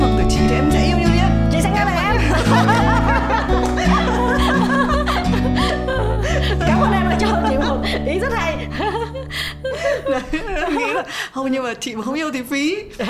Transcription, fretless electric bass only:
0.00 0.32 A1 medium
0.36 0.64 D2 medium
0.70 0.99 C#2 medium
1.06 1.49 A1 medium
1.58 2.01 B1 medium
2.10 2.39 A1 medium
2.45 2.74 A2 medium
2.80 3.14 A1 medium
3.14 3.43 B1 medium
3.49 3.78 B1 medium
3.85 4.28 B1 medium
4.38 4.52 B1 medium
4.55 4.84 B2 medium
4.90 5.19 B1 medium
5.25 5.54 F#1 medium
5.60 5.89 B1 medium
5.95 6.24 A1 medium
6.30 6.58 C#2 medium
6.65 10.40 D2 medium

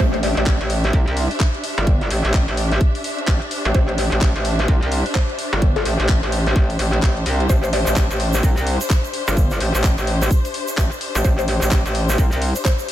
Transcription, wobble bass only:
0.00 0.35 A1 loud
0.37 0.58 A1 medium
0.61 0.92 A1 loud
0.93 1.05 C2 medium
1.08 1.29 C2 loud
1.78 2.09 G1 medium
2.10 2.22 A1 loud
2.25 2.46 A1 medium
2.48 2.79 A1 medium
3.28 3.40 A1 loud
3.65 3.73 A1 loud
3.74 4.10 A1 loud
4.12 4.33 A1 medium
4.36 4.67 A1 loud
4.68 4.80 C2 loud
4.83 5.04 C2 medium
5.53 5.84 G1 medium
5.85 5.97 A1 loud
6.00 6.21 A1 medium
6.23 6.54 A1 loud
6.56 6.78 A1 medium
6.79 7.01 A1 medium
7.03 7.25 A1 loud
7.26 7.48 C2 medium
7.49 7.85 A1 medium
7.87 8.08 A1 medium
8.11 8.42 A1 loud
8.43 8.55 C2 medium
8.57 8.79 C2 loud
9.28 9.59 G1 loud
9.60 9.72 A1 loud
9.75 9.96 A1 medium
9.98 10.29 A1 medium
10.78 10.90 A1 medium
11.15 11.23 A1 medium
11.62 11.83 A1 medium
11.86 12.17 A1 medium
12.18 12.30 C2 medium
12.32 12.54 C2 loud

